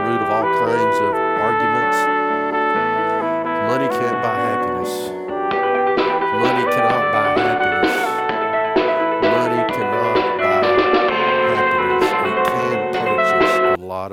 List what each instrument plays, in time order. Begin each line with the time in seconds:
Already playing: upright bass E2, steel-string acoustic guitar E2, trumpet G4
0.21 steel-string acoustic guitar E4
0.42 steel-string acoustic guitar E3 G4, trumpet B4
0.66 steel-string acoustic guitar E4, trumpet B4
0.90 steel-string acoustic guitar B2
1.13 steel-string acoustic guitar G4, trumpet A4
1.36 upright bass D2, steel-string acoustic guitar D3
1.59 steel-string acoustic guitar D4
1.81 steel-string acoustic guitar F#3 F#4
2.06 steel-string acoustic guitar D4
2.29 steel-string acoustic guitar A2
2.52 steel-string acoustic guitar F#4, trumpet A4
2.74 upright bass A1, steel-string acoustic guitar A2 E3 B3 E4
2.98 steel-string acoustic guitar E4
3.21 steel-string acoustic guitar E3 B3, trumpet E4
3.44 steel-string acoustic guitar B3, trumpet E4
3.66 steel-string acoustic guitar G2
3.90 steel-string acoustic guitar A2, trumpet F#4
4.13 upright bass B1, steel-string acoustic guitar B2
4.37 steel-string acoustic guitar D4
4.59 steel-string acoustic guitar F#3 D4
4.82 upright bass A2, steel-string acoustic guitar D4
5.05 steel-string acoustic guitar F#2, upright bass F#2
5.28 upright bass E2, steel-string acoustic guitar D4, trumpet G4
5.51 upright bass E2, steel-string acoustic guitar E2 E3 B3, ukulele G4, kick, closed hi-hat
5.63 ukulele B4
5.75 steel-string acoustic guitar B3, ukulele G5
5.87 ukulele G4
5.97 steel-string acoustic guitar E3 G4, trumpet B4, ukulele B4, snare, closed hi-hat
6.10 ukulele G5
6.21 steel-string acoustic guitar G4, ukulele G4, trumpet B4
6.33 ukulele B4
6.44 steel-string acoustic guitar B2, ukulele G5, snare, closed hi-hat
6.56 ukulele G4
6.67 steel-string acoustic guitar G4, ukulele B4, trumpet D5
6.79 ukulele G5
6.90 upright bass D2, steel-string acoustic guitar D3, ukulele F#4, kick, closed hi-hat
7.02 ukulele A4
7.14 steel-string acoustic guitar D4, ukulele F#5
7.25 ukulele F#4
7.36 steel-string acoustic guitar F#3 F#4, ukulele A4, trumpet F#5, snare, closed hi-hat
7.48 ukulele F#5
7.60 steel-string acoustic guitar D4, ukulele F#4, trumpet F#5
7.72 ukulele A4
7.83 steel-string acoustic guitar C3, ukulele F#5, snare, closed hi-hat
7.95 ukulele F#4
8.05 steel-string acoustic guitar B2, trumpet A4, ukulele A4
8.18 ukulele F#5
8.29 upright bass A1, steel-string acoustic guitar A2, ukulele E4, kick, closed hi-hat
8.41 ukulele A4
8.53 steel-string acoustic guitar E4, ukulele E5
8.64 ukulele E4
8.76 steel-string acoustic guitar E3 A4, ukulele A4, trumpet B4, snare, closed hi-hat
8.88 ukulele E5
8.99 ukulele E4, steel-string acoustic guitar E4
9.11 ukulele A4
9.22 steel-string acoustic guitar E3, trumpet B4, ukulele E5, snare, closed hi-hat
9.34 ukulele E4
9.46 steel-string acoustic guitar E4, ukulele A4, trumpet A4
9.57 ukulele E5
9.69 upright bass B1, steel-string acoustic guitar B2, ukulele D4, trumpet B4, kick, closed hi-hat
9.81 ukulele F#4
9.93 steel-string acoustic guitar F#4, ukulele D5
10.04 ukulele D4
10.15 steel-string acoustic guitar F#3 F#4, ukulele F#4, snare, closed hi-hat
10.27 ukulele D5
10.39 ukulele D4, steel-string acoustic guitar F#4, trumpet E5
10.50 ukulele F#4
10.62 steel-string acoustic guitar A2, ukulele D5, trumpet D5, snare
10.74 ukulele D4, snare
10.85 steel-string acoustic guitar G2, ukulele F#4
10.93 snare
10.97 ukulele D5
11.08 upright bass F#1, steel-string acoustic guitar F#2 F#3 A3 A4, twelve-string acoustic guitar F#3 A3 C4 F#4, ukulele C4, trumpet C5, kick, crash
11.20 ukulele F#4
11.32 steel-string acoustic guitar A4, ukulele C5
11.44 ukulele C4
11.55 twelve-string acoustic guitar F#3 A3 C4 F#4, steel-string acoustic guitar F#3, ukulele F#4, trumpet C5, closed hi-hat
11.66 ukulele C5
11.78 ukulele C4, steel-string acoustic guitar A4, trumpet B4
11.90 ukulele F#4
12.01 upright bass C2, steel-string acoustic guitar F#2, twelve-string acoustic guitar F#3 A3 C4 F#4, trumpet A4, ukulele C5, snare, closed hi-hat
12.13 ukulele C4
12.24 steel-string acoustic guitar A3, twelve-string acoustic guitar A3 C4 F#4, trumpet F#4, ukulele F#4
12.37 ukulele C5
12.48 upright bass F#1, steel-string acoustic guitar F#2 B3, twelve-string acoustic guitar F#3 A3 F#4, kick, closed hi-hat
12.59 ukulele F#4
12.71 ukulele C5
12.93 twelve-string acoustic guitar F#3 A3 F#4, steel-string acoustic guitar F#3, ukulele F#4, closed hi-hat
13.06 ukulele C5
13.18 trumpet E5
13.29 ukulele F#4
13.39 upright bass F#2, steel-string acoustic guitar F#2, twelve-string acoustic guitar F#3 A3 F#4, ukulele C5, snare, closed hi-hat
13.64 ukulele F#4, steel-string acoustic guitar A4